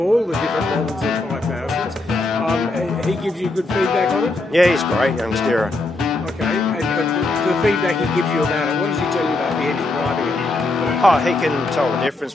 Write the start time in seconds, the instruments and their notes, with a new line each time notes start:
0.32 distorted electric guitar E2 E3, cajon bass, shaker
0.59 distorted electric guitar G2 G3, cajon bass, shaker
0.74 distorted electric guitar E2, shaker
0.88 cajon slap, shaker
1.01 distorted electric guitar A2 A3, cajon bass, shaker
1.15 muted distorted electric guitar stroke, shaker
1.29 distorted electric guitar E2, shaker
1.42 distorted electric guitar E2, cajon bass, shaker
1.56 shaker
1.68 distorted electric guitar D3 D4, cajon bass, shaker
1.81 distorted electric guitar E2, shaker
1.96 cajon slap, shaker
2.09 distorted electric guitar A2 A3, cajon bass, shaker
2.22 shaker
2.35 muted distorted electric guitar stroke
2.48 distorted electric guitar A#2 A#3, cajon bass, shaker
2.61 muted distorted electric guitar stroke
2.74 distorted electric guitar E2, shaker
2.89 distorted electric guitar E2, shaker
3.03 distorted electric guitar E2, cajon slap, shaker
3.16 muted distorted electric guitar stroke, shaker
3.29 shaker
3.44 distorted electric guitar E2, shaker
3.56 shaker
3.69 distorted electric guitar A2 A3, cajon bass, shaker
3.83 distorted electric guitar B2 B3, shaker
3.95 shaker
4.09 distorted electric guitar D3 D4, cajon slap, shaker
4.23 distorted electric guitar E2, shaker
4.36 muted distorted electric guitar stroke, shaker
4.63 distorted electric guitar E2 E3, cajon bass, shaker
4.90 distorted electric guitar G2 G3, cajon bass, shaker
5.04 distorted electric guitar E2, shaker
5.18 cajon slap, shaker
5.31 distorted electric guitar A2 A3, cajon bass, shaker
5.45 muted distorted electric guitar stroke, shaker
5.57 distorted electric guitar E2, shaker
5.72 distorted electric guitar E2, cajon bass, shaker
5.86 shaker
5.99 distorted electric guitar D3 D4, cajon bass, shaker
6.14 distorted electric guitar E2
6.27 cajon slap, shaker
6.41 distorted electric guitar A2 A3, cajon bass, shaker
6.53 shaker
6.69 muted distorted electric guitar stroke
6.80 distorted electric guitar D3 D4, cajon bass, shaker
6.95 shaker
7.08 shaker
7.22 distorted electric guitar E2 E3, cajon bass, shaker
7.35 cajon slap, shaker
7.49 shaker
7.63 distorted electric guitar D3 D4, cajon bass
7.76 shaker
7.88 shaker
8.02 distorted electric guitar E2 E3, cajon bass, shaker
8.16 shaker
8.30 shaker
8.42 distorted electric guitar D3 D4, cajon bass, shaker
8.57 shaker
8.70 shaker
8.83 shaker
8.95 distorted electric guitar E2 B2, cajon bass
9.00 distorted electric guitar E3
9.24 distorted electric guitar E2 B2
9.28 distorted electric guitar E3
9.50 distorted electric guitar E2 B2, cajon slap
9.55 distorted electric guitar E3
9.78 distorted electric guitar E2 B2
9.83 distorted electric guitar E3
9.92 muted distorted electric guitar stroke
10.05 cajon bass
10.18 distorted electric guitar E3
10.22 distorted electric guitar B2
10.32 distorted electric guitar E2 B2
10.37 distorted electric guitar E3
10.47 muted distorted electric guitar stroke
10.59 distorted electric guitar E2 B2 E3, cajon slap
10.85 distorted electric guitar E2 B2, cajon bass
10.90 distorted electric guitar E3
10.99 distorted electric guitar E3
11.04 distorted electric guitar B2
11.11 distorted electric guitar E2 B2, cajon bass
11.17 distorted electric guitar E3
11.40 distorted electric guitar E2 B2
11.44 distorted electric guitar E3
11.66 distorted electric guitar E2 B2, cajon slap
11.70 distorted electric guitar E3
11.92 distorted electric guitar E2 B2
11.96 distorted electric guitar E3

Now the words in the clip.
all the different models of 5000s. Um, he gives you good feedback on it. Yeah, he's great, young steerer. Okay. And but the, the feedback he gives you about it, what does he tell you about the engine driving it? Oh, he can tell the difference